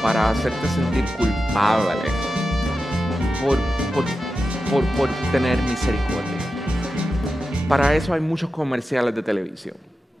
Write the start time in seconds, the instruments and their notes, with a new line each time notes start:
Already playing: trombone A#3, trumpet D5
0.05 clean electric guitar E3 F3 A#3 A4, fingered electric bass G3, muted clean electric guitar stroke, closed hi-hat, high conga, claves, shekere
0.22 kick, snare, closed hi-hat
0.34 fingered electric bass D2, closed hi-hat, high conga, shekere
0.38 snare
0.47 clean electric guitar D3, trombone F3, trumpet A4, shekere
0.51 snare, closed hi-hat
0.63 fingered electric bass F2, clean electric guitar F3 A#3 D4 A4, closed hi-hat, claves, shekere
0.77 clean electric guitar F3, snare, high conga
0.91 fingered electric bass G2, clean electric guitar F3 A#3 D4 A4, trombone G3, trumpet A#4, kick, closed hi-hat, low conga, shekere
1.06 closed hi-hat, claves, shekere
1.17 clean electric guitar F3 G3 A#3, trombone D4, trumpet F5, low conga, shekere
1.22 fingered electric bass G2, clean electric guitar D4 A4, kick, closed hi-hat
1.37 kick, closed hi-hat
1.49 fingered electric bass G2, snare, closed hi-hat, high conga, claves, shekere
1.61 clean electric guitar F3, trombone C4, trumpet E5
1.65 clean electric guitar A#3 D4 A4, snare, closed hi-hat, shekere
1.77 closed hi-hat, low conga, claves, shekere
1.93 clean electric guitar G3, snare, high conga
2.05 clean electric guitar F3 A#3 D4 A4, trombone A#3, trumpet D5, kick, open hi-hat, low conga, shekere
2.09 snare
2.22 snare, closed hi-hat, shekere
2.35 clean electric guitar E3 F3 A#3 D4 A4, fingered electric bass G3, closed hi-hat, high conga, claves, shekere
2.51 kick, closed hi-hat
2.63 fingered electric bass D2, snare, closed hi-hat, high conga, shekere
2.75 clean electric guitar D3, trombone F3, trumpet A4, shekere
2.81 snare
2.91 fingered electric bass F2, clean electric guitar F3 A#3 D4 A4, closed hi-hat, claves, shekere
3.07 clean electric guitar F3, snare, high conga
3.19 fingered electric bass G2, clean electric guitar F3 A#3 D4 A4, trombone G3, trumpet A#4, kick, closed hi-hat, high conga, low conga, shekere
3.34 claves, shekere
3.47 clean electric guitar F3 G3 A#3, trombone A#3, trumpet D5, kick, shekere
3.51 fingered electric bass G2, clean electric guitar D4 A4, closed hi-hat
3.66 kick, snare
3.79 fingered electric bass G2, snare, closed hi-hat, high conga, claves, shekere
3.91 clean electric guitar F3 A#3 D4 A4, trombone A3, trumpet C5, closed hi-hat, shekere
3.96 snare
4.05 trombone G3, trumpet A#4, low conga, claves, shekere
4.10 snare, closed hi-hat
4.19 trombone F3, trumpet A4, high conga
4.23 clean electric guitar G3, snare
4.32 trombone D3, trumpet G4, shekere
4.37 clean electric guitar F3 A#3 D4 A4, kick, snare, open hi-hat, low conga
4.50 snare, closed hi-hat, shekere
4.65 clean electric guitar E3 F3 A#3 D4 A4, fingered electric bass G3, snare, closed hi-hat, high conga, claves, shekere
4.81 kick, snare, closed hi-hat
4.94 fingered electric bass D2, snare, closed hi-hat, high conga, shekere
5.09 clean electric guitar D3, snare, closed hi-hat, shekere
5.22 fingered electric bass F2, clean electric guitar F3 A#3 D4 A4, closed hi-hat, high conga, claves, shekere
5.36 clean electric guitar F3, high conga
5.41 snare
5.51 fingered electric bass G2, clean electric guitar A#3 D4 A4, kick, closed hi-hat, high conga, low conga, shekere
5.67 closed hi-hat, claves, shekere
5.81 fingered electric bass G2, clean electric guitar F3 G3 A#3 D4 A4, kick, snare, closed hi-hat, shekere
5.96 kick, snare, closed hi-hat
6.08 fingered electric bass G2, snare, closed hi-hat, high conga, claves, shekere
6.23 clean electric guitar F3 D4 A4, muted clean electric guitar stroke, closed hi-hat, shekere
6.27 snare
6.39 closed hi-hat, low conga, claves, shekere
6.52 clean electric guitar G3, snare, high conga
6.66 clean electric guitar F3 A#3 D4 A4, kick, snare, open hi-hat, low conga, shekere
6.83 snare, closed hi-hat, shekere
6.94 clean electric guitar E3 F3 A#3 D4 A4, fingered electric bass G3, snare, closed hi-hat, high conga, claves, shekere
7.11 kick, snare, closed hi-hat
7.23 fingered electric bass D2, snare, closed hi-hat, high conga, shekere
7.38 clean electric guitar D3, snare, shekere
7.51 fingered electric bass F2, clean electric guitar F3 A#3 D4 A4, closed hi-hat, claves, shekere
7.68 clean electric guitar F3, snare, high conga
7.79 clean electric guitar G2 F3 A#3 D4 A4, kick, crash, low conga, claves, shekere
7.84 fingered electric bass G1